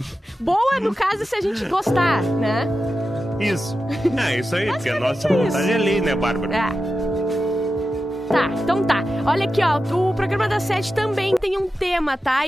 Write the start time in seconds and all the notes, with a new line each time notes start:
1.87 A1 A2 A3 C#4 B4
5.30 D2 D3 F#3 D4 A4
8.30 A1 A2 A3 C#4 B4
11.32 F#4 B4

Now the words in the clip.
Boa, no caso, se a gente gostar, né? Isso. É, isso aí, porque a nossa é vontade é lei, né, Bárbara? É. Tá, então tá. Olha aqui, ó. O programa da Sete também tem um tema, tá?